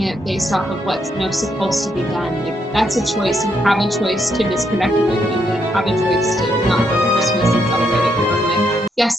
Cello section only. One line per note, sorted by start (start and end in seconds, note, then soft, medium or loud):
0.00 0.27 G#2 medium
0.37 0.42 C#3 medium
0.50 0.55 C#3 medium
0.63 0.68 C#3 medium
0.76 0.81 C#3 medium
1.02 1.08 C#3 medium
1.16 1.21 C#3 medium
1.29 1.34 C#3 medium
1.42 1.47 C#3 medium
1.55 1.61 C#3 medium
1.68 1.74 C#3 medium
1.82 1.87 C#3 medium
1.94 2.00 C3 loud
2.08 2.13 C3 medium
2.21 2.26 C3 medium
2.34 2.39 C3 medium
2.60 2.65 C3 medium
2.73 2.78 C#3 loud
2.86 2.91 C#3 medium
2.99 3.04 C#3 medium
3.12 3.18 C#3 loud
3.25 3.31 C#3 medium
3.39 3.44 C#3 medium
3.52 3.57 B2 loud
3.65 3.70 B2 medium
3.78 3.83 B2 medium
3.92 3.97 B2 loud
4.18 4.23 B2 medium
4.30 4.36 B2 loud
4.44 4.49 B2 medium
4.56 4.62 B2 medium
4.69 4.75 B2 loud
4.82 4.88 B2 medium
4.96 5.01 B2 medium
5.09 5.14 A2 loud
5.22 5.27 A2 medium
5.34 5.40 A2 medium
5.47 5.53 A2 loud
5.74 5.79 A2 medium
5.87 5.92 A2 loud
6.00 6.05 A2 medium
6.12 6.17 A2 medium
6.25 6.30 A2 loud
6.37 6.43 A2 medium
6.50 6.55 A2 medium
6.63 6.68 A#2 loud
6.76 6.81 A#2 medium
6.89 6.94 A#2 medium
7.01 7.07 A#2 loud
7.27 7.32 A#2 medium
7.40 7.45 A#2 loud
7.53 7.58 A#2 loud
7.66 7.71 A#2 medium
7.79 7.84 A#2 loud
7.91 7.96 A#2 medium
8.05 8.10 A#2 medium
8.17 8.22 G#2 loud
8.31 8.36 G#2 medium
8.43 8.48 G#2 medium
8.56 8.61 G#2 loud
8.82 8.87 G#2 medium